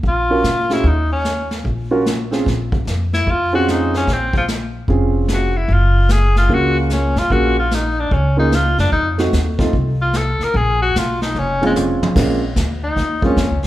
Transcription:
0.03 A#1, brush sweep, kick
0.08 F4
0.30 C#4 F4 F#4 A#4
0.44 A#2, snare, hi-hat pedal
0.70 C#4 F4 F#4 G#4, snare
0.74 E4
0.84 D#2, brush sweep, kick
0.88 D#4
1.12 C#4
1.25 snare, hi-hat pedal
1.51 snare
1.64 A#1, brush sweep, kick
1.91 C#4 F4 F#4 A#4
2.06 snare, hi-hat pedal
2.31 C4 C#4 F4 G#4, snare
2.46 A#1, brush sweep, kick, snare
2.72 kick
2.85 F2, snare, hi-hat pedal
3.13 E4, snare
3.27 F2, brush sweep, kick
3.31 F4
3.53 C4 C#4 F4 F#4 G#4
3.68 D#4, snare, hi-hat pedal
3.94 C#4, snare
4.07 A#1, brush sweep, kick, snare
4.13 C4
4.33 F3, kick
4.48 snare, hi-hat pedal
4.88 F1 C4 C#4 F4 G#4, brush sweep, kick
5.28 snare, hi-hat pedal
5.34 F#4
5.57 E4
5.68 F#1, brush sweep, kick
5.73 F4
6.09 G#4, snare, hi-hat pedal
6.36 F4, snare
6.49 C#2 A#3 C#4 F4 G#4, brush sweep, kick
6.54 F#4
6.80 A#3
6.90 C#4, snare, hi-hat pedal
7.16 G2 F4, snare
7.30 A#1 A#3 C#4 F4 F#4 G#4, brush sweep, kick
7.59 F4
7.71 D#4, snare, hi-hat pedal
8.00 D4
8.11 C#2 C#4, brush sweep, kick
8.37 A#3 C#4 D#4 F4 G#4
8.52 F4, snare, hi-hat pedal
8.78 F#2 D4, snare
8.92 F2 D#4, brush sweep, kick
9.18 A3 C4 D#4 F#4, snare
9.33 D#2, snare, hi-hat pedal
9.58 A3 C4 D#4 F4, kick, snare
9.73 C2, brush sweep, kick
10.01 F4
10.13 A4, snare, hi-hat pedal
10.40 muted upright bass stroke, snare
10.44 A#4
10.54 A#1 G#4, brush sweep, kick
10.82 F#4
10.95 B1 F4, snare, hi-hat pedal
11.22 D#4, snare
11.35 F1, high tom
11.39 C#4
11.62 G#3 C4 C#4 F4, high tom
11.66 G#3
11.76 hi-hat pedal, mid tom
12.01 muted upright bass stroke, mid tom
12.15 A#1 G#3 A#3 C4 C#4 F4, brush sweep, kick, snare, crash
12.56 D2, kick, snare, hi-hat pedal
12.84 D#4
12.96 D#2, brush sweep, kick, snare
13.22 G#3 A#3 C4 C#4 F4, kick
13.36 F2, kick, snare, hi-hat pedal
13.51 C#2
13.63 snare

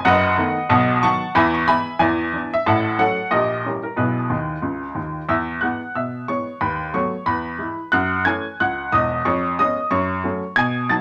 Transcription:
0.05 F#1 F#2 B4 D#5 F#5
0.38 D#3 A3 B3
0.69 B1 B2 D#5 F#5 A5
1.03 D#3 F#3 B3 F#5 A5 C#6
1.35 E2 E3 E5 G#5 B5
1.54 C#6
1.67 E3 G#3 B3 E5 G#5 B5
1.99 E2 E3 D5 E5 G#5
2.33 E3 B3 D4
2.54 E5
2.66 A1 A2 E5 F#5 A5
2.98 F#3 A3 C#4 A4 C#5 F#5
3.31 A#1 A#2 G4 A#4 D#5
3.65 E3 G3 C#4 G4 A#4 C#5
3.83 A#4
3.96 B1 B2 E4 G#4 B4
4.30 D#2 D#3
4.62 C#2 C#3
4.95 D#2 D#3
5.29 E2 E5 E6
5.61 E3 G#3 B3 F#5 F#6
5.95 B2 E5 E6
6.28 E3 G#3 B3 C#5 C#6
6.61 D#2 B4 B5
6.94 F#3 A3 B3 C#5 C#6
7.26 E2 B4 B5
7.58 E3 G#3 E4
7.92 F#2 F#5 F#6
8.25 E3 A3 C#4 G#5 G#6
8.60 C#2 F#5 F#6
8.92 E1 E2 D#5 D#6
9.25 F2 C#5 C#6
9.59 G#3 B3 C#4 D#5 D#6
9.91 F#2 C#5 C#6
10.24 F#3 A3 C#4
10.56 B2 G#5 G#6
10.89 F#3 B3 D#4 A5 A6

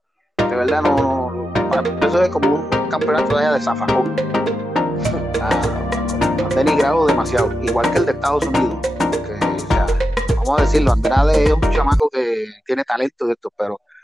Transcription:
0.39 F2 F3 G3 A#3 D#4 F4 G4 A#4 D#5, low conga
0.68 A#4, low bongo
0.85 G3 D#4 F4 A#4 C5
0.97 A#4, high bongo, low conga
1.55 G3 D#4 F4 A#4, low conga
1.73 C5, low bongo
1.85 A#4
2.02 G3 D#4 F4 A#4, low bongo
2.13 high bongo
2.43 G3 D#4 F4 G4 A#4
2.72 G#2 D#3 G#3 C4 G4 A#4 C5, low conga
3.01 A#4, low bongo
3.18 G#3 C4 G4 A#4 C5
3.30 A#4, high bongo, low conga
3.88 G#3 C4 G4 A#4, low conga
4.06 low bongo
4.18 C5
4.34 G#3 C4 G4 A#4, low bongo
4.46 A#4, high bongo
4.76 C2 G2 F3 C4 D4 D#4 F4 A#4 D5
5.05 D#5, low conga, shaker
5.34 A#4, low bongo, shaker
5.51 F3 C4 D4 D#4 A#4 C5, cross-stick, shaker
5.63 A#4, high bongo, low conga, shaker
5.92 cross-stick, shaker
6.09 shaker
6.21 F3 C4 D4 D#4 A#4, low conga, shaker
6.38 C5, low bongo
6.51 C5, shaker
6.67 F3 C4 D4 D#4 A#4, low bongo, shaker
6.79 cross-stick, high bongo, shaker
7.08 F3 C4 D4 D#4 A#4, cross-stick, shaker
7.26 shaker
7.38 G4, low conga, shaker
7.67 A#4, low bongo, shaker
7.84 F3 C4 D4 D#4 A#4, cross-stick, shaker
7.96 G4, high bongo, low conga, shaker
8.25 shaker
8.42 cross-stick, high bongo, low bongo, shaker
8.54 F3 C4 D4 D#4 A#4, low conga, shaker
8.71 low bongo
8.84 C5, shaker
9.00 F3 C4 D4 D#4 A#4, low bongo, shaker
9.12 A#4, high bongo, shaker
9.41 F3 C4 D4 D#4 A#4, cross-stick, shaker
9.58 high bongo, shaker
9.70 F1 G3 D#4 F4 A#4, kick, low conga, shaker
9.88 A#4, shaker
10.00 C5
10.17 cross-stick, shaker
10.29 A#4, kick, high bongo, low conga, shaker
10.45 shaker
10.58 G1 G3 D#4 F4 A#4, cross-stick, shaker
10.75 high bongo, low bongo, shaker
10.87 kick, low conga, shaker
11.04 D#5, low bongo, shaker
11.17 G1
11.34 C5, low bongo, shaker
11.45 kick, cross-stick, high bongo, shaker
11.62 F1 G3 D#4 F4 A#4, shaker
11.75 A#4, cross-stick
11.92 G1, shaker

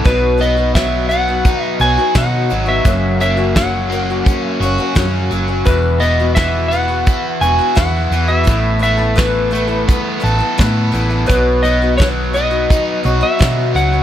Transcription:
0.04 B1 B2 F#3 B3 D#4 F#4 B4, kick, closed hi-hat
0.38 F#3 B3 D#4 F#4 D#5, closed hi-hat
0.57 B3 D#4 F#4
0.75 B2 F#3 B3 F#4 E5, kick, snare, closed hi-hat
1.09 F#3 B3 D#4 F#4 F#5, closed hi-hat
1.28 B3 D#4 F#4
1.45 D#4, kick, closed hi-hat
1.63 E5
1.80 B1 F#3 B3 D#4 F#4 G#5, closed hi-hat
1.98 B3 D#4 F#4
2.15 B2 F#3 B3 D#4 F#4 F#5, kick, snare, closed hi-hat
2.50 G#1 F#3 B3 D#4 F#4, closed hi-hat
2.66 B3 D#4 F#4 E5
2.84 F#1 F#2 C#3 F#3 A#3 C#4 F#4, kick, closed hi-hat
3.20 F#3 A#3 C#4 F#4 E5, closed hi-hat
3.37 F#3 A#3 C#4 F#4
3.56 F#2 C#3 F#3 A#3 C#4 F#4 F#5, kick, snare, closed hi-hat
3.92 F#3 A#3 C#4 F#4, closed hi-hat
4.10 F#3 A#3 C#4 F#4
4.25 C#4, kick, closed hi-hat
4.48 E5
4.60 F#1 F#3 A#3 C#4 F#4, closed hi-hat
4.78 F#3 A#3 C#4 F#4
4.95 F#2 C#3 F#3 A#3 C#4 F#4, kick, snare, closed hi-hat
5.31 F#1 F#3 A#3 C#4 F#4, closed hi-hat
5.48 F#3 A#3 C#4 F#4
5.65 E1 E2 E3 B3 E4 F#4 B4, kick, closed hi-hat
6.00 E3 B3 E4 F#4 D#5, closed hi-hat
6.20 B3 E4 F#4
6.35 E3 B3 E4 F#4 E5, kick, snare, closed hi-hat
6.68 E3 F#5, closed hi-hat
6.73 B3 E4 F#4
6.88 B3 E4 F#4
7.06 E4, kick, closed hi-hat
7.41 E1 E3 B3 E4 F#4 G#5, closed hi-hat
7.59 B3 E4 F#4
7.75 E2 E3 B3 E4 F#4 F#5, kick, snare, closed hi-hat
8.11 E2 E3 B3 E4 F#4, closed hi-hat
8.28 B3 E4 F#4 E5
8.44 A1 A3 B3 E4 A4, kick, closed hi-hat
8.49 A2
8.79 A3 B3 E4 A4 E5, closed hi-hat
8.84 A3
8.97 B3 E4 A4
9.15 E3 A3 B3 E4 A4 B4, kick, snare, closed hi-hat
9.51 A3 B3 E4 A4, closed hi-hat
9.68 B3 E4 A4
9.88 B3, kick, closed hi-hat
10.20 A1 A3 B3 E4 A4
10.25 closed hi-hat
10.39 B3 E4 A4
10.58 A2 A3 B3 E4 A4, kick, snare, closed hi-hat
10.92 A1 E3 A3 B3 E4 A4, closed hi-hat
11.10 B3 E4 A4
11.26 B1 B2 F#3 B3 D#4 F#4 B4, kick, closed hi-hat
11.63 F#3 B3 D#4 F#4 D#5, closed hi-hat
11.82 B3 D#4 F#4
11.97 B2 F#3 B3 D#4 F#4 C#5, kick, snare, closed hi-hat
12.33 F#3 B3 D#4 F#4 D#5, closed hi-hat
12.51 B3 D#4 F#4
12.70 D#4, kick, closed hi-hat
13.03 B1 F#3 B3 D#4 F#4, closed hi-hat
13.21 B3 D#4 F#4 E5
13.39 B2 F#3 B3 D#4 F#4, kick, snare, closed hi-hat
13.74 C#2 F#3 B3 D#4 F#4 F#5, closed hi-hat
13.93 B3 D#4 F#4

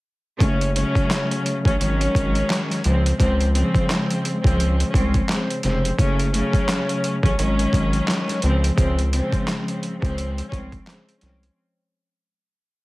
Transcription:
0.39 F#1 C#3 F#3 A3 C#4, kick, closed hi-hat
0.61 closed hi-hat
0.75 C#3 F#3 A3 C#4, closed hi-hat
0.95 kick, closed hi-hat
1.11 snare, clap, closed hi-hat
1.31 closed hi-hat
1.46 closed hi-hat
1.65 A1 C#3 F#3 A3 C#4, kick, closed hi-hat
1.79 G#1 D#3 F#3 G#3 C#4, closed hi-hat
2.01 closed hi-hat
2.15 G#1, kick, closed hi-hat
2.35 closed hi-hat
2.50 snare, clap, closed hi-hat
2.70 snare, closed hi-hat
2.84 C#2 C#3 F3 G#3 C4, closed hi-hat
3.06 closed hi-hat
3.17 C#2 C#3 F3 G#3 C4, kick, closed hi-hat
3.41 closed hi-hat
3.54 C#3 F3 G#3 C4, closed hi-hat
3.75 kick, closed hi-hat
3.90 snare, clap, closed hi-hat
4.10 closed hi-hat
4.25 closed hi-hat
4.42 C#2 C#3 F3 G#3 C4, kick
4.47 closed hi-hat
4.60 closed hi-hat
4.80 closed hi-hat
4.92 C2 F3 G#3 C4 C#4, kick, closed hi-hat
5.14 kick, closed hi-hat
5.29 C#3 F3 G#3 C4, snare, clap, closed hi-hat
5.50 closed hi-hat
5.63 F1 C#3 F3 G#3 C4, snare, closed hi-hat
5.85 closed hi-hat
5.97 F#1 C#3 F#3 A3 C#4, kick, closed hi-hat
6.19 closed hi-hat
6.33 C#3 F#3 A3 C#4, closed hi-hat
6.53 kick, closed hi-hat
6.69 snare, clap, closed hi-hat
6.89 closed hi-hat
7.04 closed hi-hat
7.23 A1 C#3 F#3 A3 C#4, kick, closed hi-hat
7.37 G#1 D#3 F#3 G#3 C#4, closed hi-hat
7.59 closed hi-hat
7.73 G#1, kick, closed hi-hat
7.93 closed hi-hat
8.08 snare, clap, closed hi-hat
8.28 snare, closed hi-hat
8.42 C#2 C#3 F3 G#3 C4, closed hi-hat
8.64 closed hi-hat
8.75 C#2 C#3 F3 G#3 C4, kick, closed hi-hat
8.99 closed hi-hat
9.12 C#3 F3 G#3 C4, closed hi-hat
9.32 kick, closed hi-hat
9.48 snare, clap, closed hi-hat
9.68 closed hi-hat
9.83 closed hi-hat
10.00 C#2 C#3 F3 G#3 C4, kick
10.05 closed hi-hat
10.18 closed hi-hat
10.38 closed hi-hat
10.50 C2 F3 G#3 C4 C#4, kick, closed hi-hat
10.72 kick, closed hi-hat
10.87 C#3 F3 G#3 C4, snare, clap, closed hi-hat
11.09 closed hi-hat
11.21 C2 F3 G#3 C4 C#4, snare, closed hi-hat
11.43 closed hi-hat

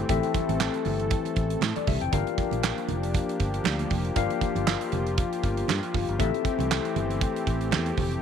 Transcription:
Already playing: E3 A3 C4
0.09 A1 C4 E4 G4 A4 E5, kick, closed hi-hat, muted conga, low conga
0.23 closed hi-hat, muted conga
0.34 kick, closed hi-hat, high conga
0.49 A1, closed hi-hat, high conga
0.60 snare, clap
0.74 closed hi-hat, muted conga
0.85 G1, open hi-hat, high conga, low conga
1.00 closed hi-hat
1.11 kick, closed hi-hat, muted conga
1.25 closed hi-hat, muted conga
1.36 A1, kick, closed hi-hat
1.50 closed hi-hat
1.61 A2, snare, clap, muted conga, high conga
1.76 D5, closed hi-hat, muted conga, high conga
1.87 C2 G4 E5, kick, open hi-hat, low conga
2.01 F1 G5, closed hi-hat
2.12 G1 F3 A#3 D4 F4 G4 A#4 F5, kick, closed hi-hat, low conga
2.27 closed hi-hat, muted conga
2.38 kick, closed hi-hat, high conga
2.51 A#1, closed hi-hat, high conga
2.63 snare, clap, muted conga
2.78 closed hi-hat, muted conga
2.88 F1, closed hi-hat, high conga, low conga
3.03 closed hi-hat
3.14 kick, closed hi-hat, muted conga
3.29 closed hi-hat
3.40 G1, kick, closed hi-hat
3.54 closed hi-hat
3.64 D2, snare, clap, high conga
3.79 closed hi-hat, muted conga
3.90 F1, kick, open hi-hat, low conga
4.05 closed hi-hat
4.16 G1 D4 F4 G4 A#4 F5, kick, closed hi-hat, muted conga, low conga
4.30 closed hi-hat, muted conga
4.41 kick, closed hi-hat, high conga
4.55 G1, closed hi-hat, high conga
4.67 snare, clap
4.81 closed hi-hat, muted conga
4.92 F1, closed hi-hat, high conga, low conga
5.07 closed hi-hat
5.18 kick, closed hi-hat, muted conga
5.33 closed hi-hat
5.43 G1, kick, closed hi-hat
5.57 closed hi-hat
5.68 G2, snare, clap, muted conga, high conga
5.83 closed hi-hat
5.94 G1, kick, open hi-hat, low conga
6.08 G1, closed hi-hat
6.19 A1 E3 A3 C4 E4 G4 A4 E5, kick, closed hi-hat, muted conga, low conga
6.34 closed hi-hat
6.45 kick, closed hi-hat, high conga
6.59 C2, closed hi-hat, high conga
6.71 snare, clap
6.85 closed hi-hat, muted conga
6.96 G1, closed hi-hat, high conga, low conga
7.10 closed hi-hat
7.21 kick, closed hi-hat
7.36 closed hi-hat
7.47 A1, kick, closed hi-hat
7.61 closed hi-hat
7.71 E2, snare, clap, muted conga, high conga
7.86 closed hi-hat
7.97 F1, kick, open hi-hat, low conga
8.11 closed hi-hat

